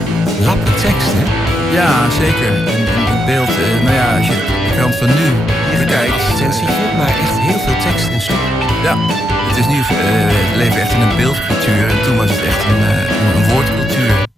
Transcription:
0.07 A1 A2 E3
0.26 snare, open hi-hat
0.46 A1 A2 E3
0.66 A1 A2 E3 A3, kick, open hi-hat
0.87 C2 C3 G3 C4, kick
1.06 A1 A2 E3, snare, open hi-hat
1.27 A1 A2 E3 A3, kick
1.45 E2 E3 B3 E4, kick, open hi-hat
1.86 D2 D3 A3 D4, snare, open hi-hat
2.07 high tom
2.17 kick
2.25 A1 A2 E3 A3, kick, open hi-hat
2.30 B4
2.46 A1 A2 E3
2.66 C#5, muted distorted electric guitar stroke, muted picked electric bass stroke, muted overdriven electric guitar stroke, snare, open hi-hat
2.87 G2 G3 D4 G4, kick
2.98 E5
3.07 A1 A2 E3 F#5, kick, open hi-hat
3.47 E2 E3 B3 E4 E5, snare, open hi-hat
3.67 A1 A2 E3
3.88 A1 A2 E3 A3 F#5, kick, open hi-hat
4.06 A1 A2 E3
4.28 E5, muted distorted electric guitar stroke, muted picked electric bass stroke, muted overdriven electric guitar stroke, snare, open hi-hat
4.48 G2 G3 D4 G4, kick
4.68 A1 A2 E3 C#5, kick, open hi-hat
4.90 snare
5.08 E2 E3 B3 E4, snare, open hi-hat
5.28 A1 A2 E3
5.48 A1 A2 E3 A3 C#5, kick, open hi-hat
5.69 A1 A2 E3
5.88 E5, muted distorted electric guitar stroke, muted overdriven electric guitar stroke, muted picked electric bass stroke, snare, open hi-hat
6.08 G2 G3 D4 G4, kick
6.19 F#5
6.28 A1 A2 E3 A5, kick, open hi-hat
6.50 snare
6.67 E2 E3 B3 E4 F#5, snare, open hi-hat
6.87 A1 A2 E3
7.08 A1 A2 E3 A3 A5, kick, open hi-hat
7.29 A1 A2 E3
7.48 F#5, muted overdriven electric guitar stroke, muted distorted electric guitar stroke, muted picked electric bass stroke, snare, open hi-hat
7.68 G2 G3 D4 G4, kick
7.89 A1 A2 E3 E5, kick, open hi-hat
8.10 snare
8.29 C2 C3 G3 C4, snare, open hi-hat
8.62 A5
8.69 A1 A2 E3 A3 B5, kick, open hi-hat
8.90 A1 A2 E3
9.08 A5, muted overdriven electric guitar stroke, muted distorted electric guitar stroke, muted picked electric bass stroke, snare, open hi-hat
9.29 G2 G3 D4 G4, kick
9.39 B5
9.49 A1 A2 E3 A5, kick, open hi-hat
9.90 E2 E3 B3 E4 F#5, snare, open hi-hat
10.11 A1 A2 E3
10.30 A1 A2 E3 A3 E5, kick, open hi-hat
10.51 A1 A2 E3
10.62 E5
10.70 F#5, muted distorted electric guitar stroke, muted overdriven electric guitar stroke, muted picked electric bass stroke, snare, open hi-hat
10.90 G2 G3 D4 G4, kick
11.10 A1 A2 E3 E5, kick, open hi-hat
11.50 E2 E3 B3 E4 C#5, snare, open hi-hat
11.70 A1 A2 E3
11.90 A1 A2 E3 A3 B4, kick, open hi-hat
12.09 A1 A2 E3
12.27 C#5, muted overdriven electric guitar stroke, muted picked electric bass stroke, muted distorted electric guitar stroke, snare, open hi-hat
12.49 G2 G3 D4 G4, kick
12.61 E5
12.68 A1 A2 E3 C#5, kick, open hi-hat
12.91 C#5, snare
13.08 E2 E3 B3 E4, snare, open hi-hat
13.28 A1 A2 E3
13.48 A1 A2 E3 A3, kick, open hi-hat
13.69 A1 A2 E3
13.89 muted picked electric bass stroke, muted distorted electric guitar stroke, muted overdriven electric guitar stroke, snare, open hi-hat
14.09 G2 G3 D4 G4, kick

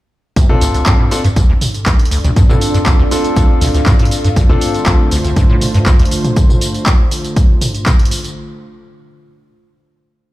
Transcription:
0.36 D2 D4, kick, closed hi-hat, tambourine
0.49 C4 D4 F4 A4, mid tom
0.61 D2, open hi-hat, tambourine
0.71 D2 D5, closed hi-hat, tambourine
0.78 A4
0.86 G2, kick, clap, closed hi-hat, tambourine
0.99 A2
1.11 C4 D4 F4 A4, open hi-hat, tambourine
1.24 G2, closed hi-hat, tambourine
1.36 C2, kick, closed hi-hat, tambourine
1.49 D2
1.61 mid tom, open hi-hat, tambourine
1.65 F5
1.74 closed hi-hat, tambourine
1.86 D2, kick, clap, closed hi-hat, tambourine
1.99 closed hi-hat
2.05 closed hi-hat
2.11 D2, open hi-hat, tambourine
2.24 D2, closed hi-hat, mid tom, tambourine
2.36 G2, kick, closed hi-hat, tambourine
2.49 A2 C4 D4 F4 A4, mid tom, tambourine
2.61 open hi-hat, tambourine
2.74 G2, closed hi-hat, tambourine
2.86 C2, kick, clap, closed hi-hat, tambourine
2.99 D2
3.11 C4 D4 F4 A4, open hi-hat, tambourine
3.24 closed hi-hat, tambourine
3.36 D2, kick, closed hi-hat, tambourine
3.61 D2, mid tom, open hi-hat, tambourine
3.74 D2, closed hi-hat, tambourine
3.86 G2, kick, clap, closed hi-hat, mid tom, tambourine
3.99 A2, closed hi-hat
4.05 closed hi-hat
4.11 open hi-hat, tambourine
4.24 G2, closed hi-hat, tambourine
4.36 C2 D3 A3 F4 C5, kick, closed hi-hat, tambourine
4.49 D2 C4 D4 F4 A4, mid tom
4.61 open hi-hat, tambourine
4.74 closed hi-hat, tambourine
4.86 D2, kick, clap, closed hi-hat, tambourine
5.11 D2, open hi-hat, tambourine
5.24 D2, closed hi-hat, tambourine
5.36 G2, kick, closed hi-hat, tambourine
5.50 A2
5.61 mid tom, open hi-hat, tambourine
5.74 G2, closed hi-hat, tambourine
5.86 C2, kick, clap, closed hi-hat, tambourine
5.99 D2, closed hi-hat
6.05 closed hi-hat
6.11 open hi-hat, tambourine
6.24 closed hi-hat, mid tom, tambourine
6.36 kick, closed hi-hat, tambourine
6.49 mid tom, tambourine
6.61 open hi-hat, tambourine
6.74 closed hi-hat, tambourine
6.86 kick, clap, closed hi-hat, tambourine
7.11 open hi-hat, tambourine
7.24 closed hi-hat, tambourine
7.36 kick, closed hi-hat, tambourine
7.61 mid tom, open hi-hat, tambourine
7.75 closed hi-hat, tambourine
7.86 kick, clap, closed hi-hat, mid tom, tambourine
7.99 closed hi-hat
8.05 closed hi-hat
8.11 open hi-hat, tambourine
8.24 closed hi-hat, tambourine

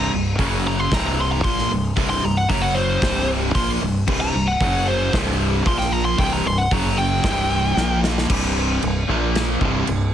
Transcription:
Already playing: C1 C2 G2 C3 A#5
0.13 C1 C2 G2
0.39 F#1 F#2 C#3 F#3, kick, open hi-hat
0.67 A#5
0.80 C6
0.92 C1 C2 G2 C3 A#5, kick, snare, open hi-hat
1.07 A#5
1.21 C6
1.32 A#5
1.43 A#1 A#2 F3 A#3 C6, kick, open hi-hat
1.58 snare
1.71 C1 C2 G2
1.96 C1 C2 G2 C3, kick, open hi-hat
2.10 C6
2.23 C1 C2 G2 A#5
2.37 F#5
2.48 F#1 F#2 C#3 F#3 A#5, kick, open hi-hat
2.62 F#5
2.75 C5
3.01 C1 C2 G2 C3, kick, snare, open hi-hat
3.54 A#1 A#2 F3 A#3 C6, kick, open hi-hat
3.81 C1 C2 G2
4.07 C1 C2 G2 C3, kick, crash
4.21 A#5
4.33 C1 C2 G2
4.47 F#5
4.61 F#1 F#2 C#3 F#3, kick, open hi-hat
4.88 C5
5.13 C1 C2 G2 C3, kick, snare, open hi-hat
5.66 A#1 A#2 F3 A#3 C6, kick, open hi-hat
5.79 G5, snare
5.92 A#5
6.05 C6
6.18 C1 C2 G2 C3 G5, kick, open hi-hat
6.33 A#5
6.45 C1 C2 G2 C6
6.58 F#5
6.71 F#1 F#2 C#3 F#3 A#5, kick, open hi-hat
6.98 G5
7.24 C1 C2 G2 C3, kick, snare, open hi-hat
7.77 A#1 A#2 F3 A#3, snare
8.04 snare
8.18 snare
8.30 C1 C2 G2 C3, kick, crash
8.82 C1 C2 G2, crash
9.08 A#1 A#2 F3 A#3
9.35 snare, crash
9.61 C1 C2 G2 C3, kick
9.87 C1 C2 G2, crash

